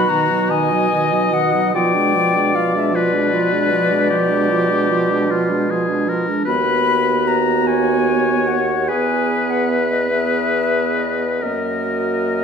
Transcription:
Already playing: B2 F#4 B5
0.09 D#3 F#4 A#5
0.30 F#3 D#4
0.50 D#3 F#4 D#5 G#5
0.71 F#3 D#4
0.92 D#3 F#4
1.12 F#3 D#4
1.33 D#3 F#4 F#5
1.53 F#3 D#4
1.73 B2 F3 F4 D5 G5
1.93 G#3 D4
2.14 F3 F4
2.34 G#3 D4
2.54 F3 F4 F5
2.74 G#3 D4 E5
2.94 F3 F4 B4 D5
3.13 G#3 D4
3.32 F3 F4
3.52 G#3 D4
3.71 F3 F4
3.91 G#3 D4
4.10 F3 F4 G4
4.29 G#3 D4
4.50 F3 F4
4.70 G#3 D4
4.90 F3 F4
5.10 G#3 D4
5.30 F3 F4
5.49 G#3 D4
5.69 F3 F4 G#4
5.88 G#3 D4
6.08 F3 F4 A#4
6.28 G#3 D4
6.45 D#2 B3 F#4 B4 B5
7.27 A#5
7.67 C#5 G#5
8.47 F#5
8.88 E2 B3 G#4 B4 G#5
9.50 F#5
9.69 E5
9.91 D#5
10.11 B3 G#4 E5
10.97 D#5
11.41 F#2 A#3 F#4 A#4 D#5

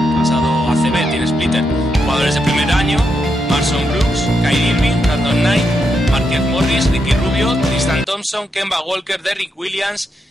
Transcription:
Already playing: D#3 G3 A#3 D#4 A#5
0.12 D#4 A#5
0.16 D#2 G3 A#3
0.40 D#2 D#3 A#3 D#4
0.65 D#2 D#3 G3 A#3 D#4
0.90 D#2 D#3 G3 A#3 D#4
1.17 D#2 G3 A#3 D#4
1.43 D#2 D#3 G3 A#3 D#4
1.67 C2 D#3 G3 A#3 D#4
1.94 D2 D3 F3 A3 D4 A5, kick, open hi-hat
2.20 D2 F3 A3 D4, open hi-hat
2.46 D2 D3 A3 D4, snare, open hi-hat
2.69 D2 D3 D4 G5, kick, open hi-hat
2.74 F3 A3
2.98 D2 D3 F3 A3 D4 A5, kick, open hi-hat
3.23 F3 A3 D4 F5, open hi-hat
3.47 D3 F3 A3 D4, snare, open hi-hat
3.52 C2
3.74 D3 F3 A3 D4, open hi-hat
3.90 D5
4.00 A#1 A#2 D3 F3 A#3 D4 F5, kick, open hi-hat
4.25 A#1 F3 A#3 D4, open hi-hat
4.52 A#1 A#2 F3 A#3, snare, open hi-hat
4.76 A#1 A#2 F3 A#3 D4, kick, open hi-hat
5.02 A#1 A#2 D3 F3 A#3 D4 F5, kick, open hi-hat
5.28 A#1 F3 A#3 D4 D5, open hi-hat
5.55 A#1 A#2 D3 F3 A#3 D4, snare, open hi-hat
5.81 B1 A#2 F3 A#3 D4, open hi-hat
5.94 C5
6.06 C2 C3 G3 C4 E4 E5, kick, open hi-hat
6.32 C2 G3 C4 E4, open hi-hat
6.58 C2 C3 G3 C4, snare, open hi-hat
6.84 C2 C3 G3 C4 E4, kick, open hi-hat
7.10 C2 C3 G3 C4 E4 E5, kick, open hi-hat
7.35 G3 C4 E4, open hi-hat
7.61 C2 C3 G3 C4 E4 D5, snare, open hi-hat
7.87 C3 G3 C4 E4 C5, open hi-hat

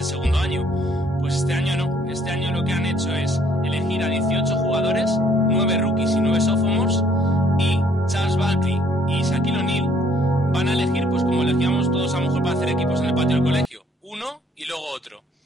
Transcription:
Already playing: F#2 C#3 B3 F#4 D#5
0.24 F#2 C#3 A3, taiko
1.67 E5
8.82 B3
11.25 D#5

